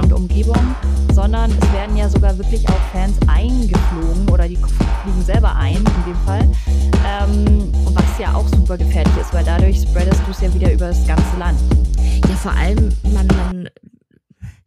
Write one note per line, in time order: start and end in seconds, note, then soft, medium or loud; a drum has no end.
0.03 0.15 C#2 loud
0.03 kick loud
0.03 closed hi-hat medium
0.03 cabasa medium
0.16 closed hi-hat medium
0.16 cabasa medium
0.30 0.42 C#2 loud
0.30 open hi-hat medium
0.43 0.55 C#2 medium
0.43 closed hi-hat medium
0.43 cabasa medium
0.55 0.68 C#2 loud
0.55 kick loud
0.55 snare loud
0.55 clap loud
0.55 closed hi-hat medium
0.55 cabasa medium
0.69 closed hi-hat medium
0.69 cabasa soft
0.83 0.95 C#2 medium
0.83 open hi-hat loud
0.96 1.08 C#2 medium
0.96 closed hi-hat medium
0.96 cabasa medium
1.09 1.21 C#2 loud
1.09 kick loud
1.09 closed hi-hat medium
1.09 cabasa medium
1.22 1.35 C#2 medium
1.22 closed hi-hat medium
1.22 cabasa soft
1.36 1.48 G#1 loud
1.36 open hi-hat loud
1.49 1.61 C#2 medium
1.49 snare soft
1.49 closed hi-hat medium
1.49 cabasa medium
1.62 1.74 C#2 loud
1.62 kick loud
1.62 snare loud
1.62 clap loud
1.62 closed hi-hat medium
1.62 cabasa medium
1.75 closed hi-hat medium
1.75 cabasa soft
1.89 2.01 G#1 loud
1.89 open hi-hat loud
2.02 2.14 C#2 medium
2.02 closed hi-hat medium
2.02 cabasa medium
2.15 2.27 F#1 loud
2.15 kick loud
2.15 closed hi-hat medium
2.15 cabasa medium
2.29 closed hi-hat medium
2.29 cabasa medium
2.42 2.54 F#1 loud
2.42 open hi-hat loud
2.55 2.67 F#1 medium
2.55 closed hi-hat medium
2.55 cabasa medium
2.68 2.81 F#1 loud
2.68 kick loud
2.68 snare loud
2.68 clap loud
2.68 closed hi-hat medium
2.68 cabasa medium
2.81 closed hi-hat medium
2.81 cabasa medium
2.95 3.07 F#1 loud
2.95 open hi-hat loud
3.08 3.20 F#1 medium
3.08 closed hi-hat medium
3.08 cabasa medium
3.21 3.34 F#1 loud
3.21 kick loud
3.21 closed hi-hat medium
3.21 cabasa medium
3.35 3.47 C#2 medium
3.35 closed hi-hat soft
3.35 cabasa soft
3.48 3.60 F#1 loud
3.48 open hi-hat loud
3.62 3.73 F#1 medium
3.62 closed hi-hat medium
3.62 cabasa medium
3.75 3.87 F#1 loud
3.75 kick loud
3.75 snare loud
3.75 clap loud
3.75 closed hi-hat medium
3.75 cabasa medium
3.88 closed hi-hat medium
3.88 cabasa soft
4.01 4.13 F#1 loud
4.01 open hi-hat loud
4.15 4.27 F#1 medium
4.15 closed hi-hat medium
4.15 cabasa medium
4.28 4.40 F#1 loud
4.28 kick loud
4.28 closed hi-hat medium
4.28 cabasa medium
4.41 closed hi-hat medium
4.41 cabasa soft
4.54 4.66 F#1 loud
4.54 open hi-hat medium
4.68 4.80 F#1 medium
4.68 closed hi-hat medium
4.68 cabasa medium
4.81 4.93 F#1 loud
4.81 kick loud
4.81 snare loud
4.81 clap loud
4.81 closed hi-hat medium
4.81 cabasa medium
4.94 closed hi-hat medium
4.94 cabasa soft
5.07 5.19 F#1 loud
5.07 open hi-hat loud
5.20 5.33 F#1 medium
5.20 closed hi-hat medium
5.20 cabasa medium
5.34 5.46 F#1 loud
5.34 kick loud
5.34 closed hi-hat medium
5.34 cabasa medium
5.47 5.59 F#1 medium
5.47 closed hi-hat soft
5.47 cabasa soft
5.61 5.73 F#2 loud
5.61 open hi-hat loud
5.73 5.86 F#1 medium
5.73 snare soft
5.73 closed hi-hat medium
5.73 cabasa medium
5.87 5.99 F#1 loud
5.87 kick loud
5.87 snare loud
5.87 clap loud
5.87 closed hi-hat medium
5.87 cabasa medium
6.00 closed hi-hat medium
6.00 cabasa soft
6.14 6.26 F#1 loud
6.14 open hi-hat loud
6.27 6.39 F#2 medium
6.27 closed hi-hat medium
6.27 cabasa medium
6.40 6.52 C#2 loud
6.40 kick loud
6.40 closed hi-hat medium
6.40 cabasa medium
6.53 closed hi-hat medium
6.53 cabasa medium
6.67 6.79 C#2 loud
6.67 open hi-hat loud
6.80 6.92 C#2 medium
6.80 closed hi-hat medium
6.80 cabasa medium
6.93 7.05 C#2 loud
6.93 kick loud
6.93 snare loud
6.93 clap loud
6.93 closed hi-hat medium
6.93 cabasa medium
7.07 closed hi-hat medium
7.07 cabasa medium
7.20 7.32 C#2 medium
7.20 open hi-hat loud
7.33 7.45 C#2 medium
7.33 closed hi-hat medium
7.33 cabasa medium
7.47 7.58 C#2 loud
7.47 kick loud
7.47 closed hi-hat medium
7.47 cabasa medium
7.60 7.72 G#1 medium
7.60 closed hi-hat medium
7.60 cabasa soft
7.73 7.85 C#2 medium
7.73 open hi-hat loud
7.86 7.98 C#2 medium
7.86 closed hi-hat medium
7.86 cabasa medium
7.99 8.12 C#2 loud
7.99 kick loud
7.99 snare loud
7.99 clap loud
7.99 closed hi-hat medium
7.99 cabasa medium
8.13 closed hi-hat medium
8.13 cabasa soft
8.26 8.38 C#2 loud
8.26 open hi-hat loud
8.39 8.51 C#2 medium
8.39 closed hi-hat medium
8.39 cabasa medium
8.52 8.65 C#2 loud
8.52 kick loud
8.52 closed hi-hat medium
8.52 cabasa medium
8.66 closed hi-hat medium
8.66 cabasa medium
8.79 8.91 C#2 medium
8.79 open hi-hat loud
8.92 9.04 C#2 medium
8.92 closed hi-hat medium
8.92 cabasa medium
9.06 9.18 C#2 loud
9.06 kick loud
9.06 snare loud
9.06 clap medium
9.06 closed hi-hat medium
9.06 cabasa medium
9.19 closed hi-hat medium
9.19 cabasa medium
9.32 9.44 C#2 loud
9.32 open hi-hat loud
9.45 9.58 C#2 medium
9.45 closed hi-hat medium
9.45 cabasa medium
9.59 9.71 C#2 loud
9.59 kick loud
9.59 closed hi-hat medium
9.59 cabasa medium
9.71 9.84 C#2 medium
9.71 closed hi-hat medium
9.71 cabasa soft
9.86 9.97 G#1 loud
9.86 open hi-hat loud
9.99 10.11 C#2 medium
9.99 snare soft
9.99 closed hi-hat medium
9.99 cabasa medium
10.12 10.24 C#2 loud
10.12 kick loud
10.12 snare loud
10.12 clap medium
10.12 closed hi-hat medium
10.12 cabasa medium
10.25 closed hi-hat medium
10.25 cabasa soft
10.38 10.50 G#1 loud
10.38 open hi-hat loud
10.52 10.64 C#2 medium
10.52 closed hi-hat medium
10.52 cabasa medium
10.65 10.77 B1 loud
10.65 kick loud
10.65 closed hi-hat medium
10.65 cabasa medium
10.78 closed hi-hat medium
10.78 cabasa medium
10.91 11.03 B1 loud
10.91 open hi-hat loud
11.05 11.17 B1 medium
11.05 closed hi-hat medium
11.05 cabasa medium
11.18 11.30 B1 loud
11.18 kick loud
11.18 snare loud
11.18 clap medium
11.18 closed hi-hat medium
11.18 cabasa medium
11.31 closed hi-hat medium
11.31 cabasa medium
11.45 11.57 B1 loud
11.45 open hi-hat loud
11.58 11.70 B1 medium
11.58 closed hi-hat medium
11.58 cabasa medium
11.71 11.83 B1 loud
11.71 kick loud
11.71 closed hi-hat medium
11.71 cabasa medium
11.84 11.96 F#1 medium
11.84 closed hi-hat medium
11.84 cabasa soft
11.97 12.10 B1 loud
11.97 open hi-hat loud
12.11 12.23 B1 medium
12.11 closed hi-hat medium
12.11 cabasa medium
12.24 12.36 B1 loud
12.24 kick loud
12.24 snare loud
12.24 clap loud
12.24 closed hi-hat medium
12.24 cabasa medium
12.37 closed hi-hat medium
12.37 cabasa soft
12.51 12.63 B1 loud
12.51 open hi-hat loud
12.64 12.76 B1 medium
12.64 closed hi-hat medium
12.64 cabasa medium
12.77 12.89 B1 loud
12.77 kick loud
12.77 closed hi-hat medium
12.77 cabasa medium
12.90 closed hi-hat medium
12.90 cabasa medium
13.04 13.16 B1 medium
13.04 open hi-hat loud
13.17 13.29 B1 medium
13.17 closed hi-hat medium
13.17 cabasa medium
13.30 13.42 B1 loud
13.30 kick loud
13.30 snare loud
13.30 clap medium
13.30 closed hi-hat medium
13.30 cabasa medium
13.42 closed hi-hat medium
13.42 cabasa medium